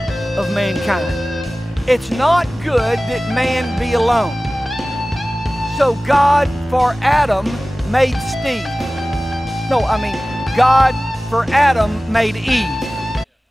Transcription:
0.08 A1 C5, kick, open hi-hat
0.42 A1, open hi-hat
0.75 E2, snare, open hi-hat
1.09 kick, open hi-hat
1.43 A1, open hi-hat
1.76 C2, kick, open hi-hat
2.11 A1, snare, open hi-hat
2.44 A1, kick, open hi-hat
2.77 A1 G5, kick, open hi-hat
2.98 E5
3.12 A1, open hi-hat
3.31 G5
3.44 E2, snare, open hi-hat
3.64 G5
3.77 kick, open hi-hat
4.00 G5
4.11 A1, open hi-hat
4.44 C2, kick, open hi-hat
4.66 A5
4.78 A1, snare, open hi-hat
5.12 A1, kick, open hi-hat
5.17 A5
5.46 A1, kick, open hi-hat
5.79 A1, open hi-hat
6.12 E2, snare, open hi-hat
6.45 kick, open hi-hat
6.79 A1, open hi-hat
7.12 C2, kick, open hi-hat
7.45 G1, snare, open hi-hat
7.79 kick, open hi-hat
8.13 A1 G5, kick, open hi-hat
8.33 E5
8.46 A1, open hi-hat
8.66 G5
8.79 E2, snare, open hi-hat
8.98 G5
9.13 kick, open hi-hat
9.33 G5
9.45 A1, open hi-hat
9.80 C2, kick, open hi-hat
9.98 A5
10.13 A1, snare, open hi-hat
10.46 A1 A5, kick, open hi-hat
10.80 A1, kick, open hi-hat
11.14 A1, open hi-hat
11.47 E2, snare, open hi-hat
11.80 kick, open hi-hat
12.14 A1, open hi-hat
12.47 C2 A5, kick, open hi-hat
12.82 A1, snare, open hi-hat
13.15 A1 E5, kick, open hi-hat

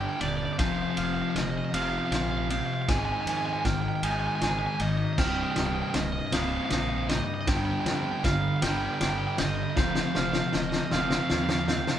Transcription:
Already playing: G2 D3 G3 D4 G4 G6
0.08 G5
0.17 G2 G5, ride
0.21 D#1 D3 D4 D5 G6
0.29 D5
0.37 D5
0.45 D5
0.53 D5
0.58 F1 F2 C3 F3 F5 G6, kick, snare, ride
0.67 F5
0.75 F5
0.82 F5
0.91 F5
0.97 F1 C3 F5 F6, ride
1.06 F5
1.14 F5
1.22 F5
1.30 F5
1.35 F1 F2 C3 F3 D#5, snare, ride
1.43 D#5
1.51 D#5
1.58 D#5
1.65 D#5
1.73 F1 F2 C3 F3 C4 F5 F6, ride
1.82 F5
1.90 F5
1.98 F5
2.06 F5
2.11 A#1 F4, snare, ride
2.16 F5
2.23 F5
2.31 F5
2.38 F5
2.50 F2 C3 C4 F5 G6, ride
2.60 F5
2.66 F5
2.74 F5
2.82 F5
2.88 G#1 G#2 D#3 G#3 G#5, kick, snare, ride
2.98 G#5
3.05 G#5
3.12 G#5
3.21 G#5
3.26 F2 D#3 G#5, ride
3.37 G#5
3.46 G#5
3.53 G#5
3.61 G#2 G#3 G#5, snare, ride
3.65 G#1 D#3 G5 F6, kick
3.73 G5
3.82 G5
3.88 G5
3.96 G5
4.03 G#1 G#2 D#3 G#3 D#4 G#5 G6, ride
4.12 G#5
4.20 G#5
4.27 G#5
4.35 G#5
4.41 G#1 G#4 G#5, snare, ride
4.50 G#5
4.59 G#5
4.66 G#5
4.75 G#5
4.79 G#1 G#2 D#3 D#4 D#5 G6, ride
4.89 D#5
4.98 D#5
5.05 D#5
5.13 D#5
5.17 C1 C2 G2 C3 G5 F6, kick, snare, crash
5.28 G5
5.35 G5
5.44 G5
5.51 G5
5.56 C1 G2 G5 D#6, snare, ride
5.66 G5
5.75 G5
5.82 G5
5.90 G5, snare, ride
5.95 C1 C2 G2 D#5
6.04 D#5
6.12 D#5
6.19 D#5
6.27 D#5
6.32 C1 C2 G2 C3 G3 F5 D#6, snare, ride
6.42 F5
6.49 F5
6.58 F5
6.65 F5
6.70 A#1 D#4 F5, snare, ride
6.82 F5
6.89 F5
6.98 F5
7.09 C2 G2 G3 D#5 G6, snare, ride
7.18 D#5
7.24 D#5
7.34 D#5
7.41 D#5
7.47 G1 G2 D3 G3 G5, kick, snare, ride
7.57 G5
7.65 G5
7.71 G5
7.80 G5
7.85 F2 D3 G5, snare, ride
7.95 G5
8.04 G5
8.11 G5
8.20 G5
8.24 G1 G2 D3 G3 F5 F6, kick, snare, ride
8.32 F5
8.41 F5
8.48 F5
8.56 F5
8.62 G1 G2 D3 G3 G5, snare, ride
8.70 G5
8.78 G5
8.86 G5
8.94 G5
9.01 G1 G4 G5, snare, ride
9.10 G5
9.18 G5
9.27 G5
9.38 G1 G2 D3 D#5 G6, snare, ride
9.46 D#5
9.55 D#5
9.63 D#5
9.70 D#5
9.76 F1 F2 C3 F3 F5 G6, kick, snare
9.85 F5
9.91 F5
9.95 snare
10.00 F5
10.08 F5
10.15 F1 C3 F5 F6, snare
10.24 F5
10.32 F5, snare
10.40 F5
10.48 F5
10.53 F1 F2 C3 F3 D#5, snare
10.62 D#5
10.70 D#5, snare
10.78 D#5
10.85 D#5
10.91 F1 F2 C3 F3 C4 F5 F6, snare
11.01 F5
11.08 F5, snare
11.15 F5
11.23 F5
11.30 D#2 F4 F5, snare
11.38 F5
11.44 F5
11.49 snare
11.53 F5
11.60 F5
11.68 F2 C3 C4 F5 G6, snare
11.78 F5
11.85 F5, snare
11.92 F5

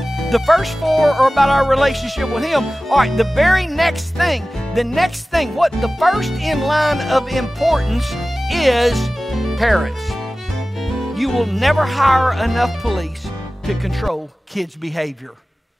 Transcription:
Already playing: B1
0.03 G5
0.18 E3 G3 B3 D4 E4 G4 B4
0.43 F#5
0.57 A1 E3 G3 C#4 E4 A4 E5
0.83 G5
0.97 E3 G3 C#4 E4 A4
1.22 C#4 E4 A4 F#5
1.36 E1 E3 G3 C#4 E4 A4
1.77 E3 G3 C#4 E4 A4 E5
2.16 D2 D3 A3 C4 F#4 A4 D5
2.55 D3 A3 C4 F#4 A4 E5
2.81 C4 F#4 A4 D#5
2.95 B1 B2 F#3 A3 D#4 F#4 B4
3.35 B2 F#3 A3 D#4 F#4 B4
3.75 E2 E3 G3 B3 D4 E4 G4 B4
4.15 E3 G3 B3 D4 E4 G4 B4
4.39 B3 D4 G4
4.53 A1 E3 G3 C#4 E4 A4
4.92 E3 G3 C#4 E4 A4
5.32 D2 D3 A3 C4 F#4 A4
5.72 C2 D3 A3 C4 F#4 A4
5.76 G5
5.98 C4 F#4 A4 F5, muted upright bass stroke
6.12 B1 D3 A3 C4 F#4 A4 F#5
6.40 G5
6.52 A1 D3 A3 C4 F#4 A4 A5
6.79 F#5
6.91 G1 D3 F3 B3 D4 G4 G5
7.17 B4
7.31 A1 D3 F3 B3 D4 G4 D5
7.56 B3 D4 G4 F5
7.71 B1 D3 F3 B3 D4 G4 E5
7.95 D5
8.09 C2 D3 F3 B3 D4 G4 F5
8.36 G5
8.50 D2 D3 A3 C4 F#4 A4 F#5
8.78 E5
8.90 B1 D3 A3 C4 F#4 A4 D5
9.16 C4 F#4 A4 C#5
9.28 C2 D3 A3
9.32 C4 F#4 A4 C5
9.44 D5
9.58 C5
9.68 D2 D3 A3 C4 F#4 A4 B4
9.94 A4
10.08 A2 E3 G3 C4 E4 G4 A4
10.35 F#4
10.48 G2 E3 G3 C4 E4 A4
10.73 C4 E4 A4 A#4
10.86 D2 B4
10.91 D3 A3 C4 F#4 A4
11.14 D4
11.26 F#2 D3 A3 C4 F#4 A4
11.54 A4
11.66 G2 D3 F3 B3 D4 G4 B4
12.05 F2 D3 F3 B3 D4 G4
12.32 B3 D4 G4
12.45 E2 D3 F3 B3 D4 G4 F5
12.74 D5
12.84 D2 D3 F3 B3 D4 G4
13.24 G1 D3 F3 B3 D4 G4
13.63 B1 D3 F3 B3 D4 G4
13.89 B3 D4 G4
14.04 A1 D3

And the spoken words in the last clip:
The first four are about our relationship with Him. All right, the very next thing, the next thing, what the first in line of importance is parents. You will never hire enough police to control kids' behavior.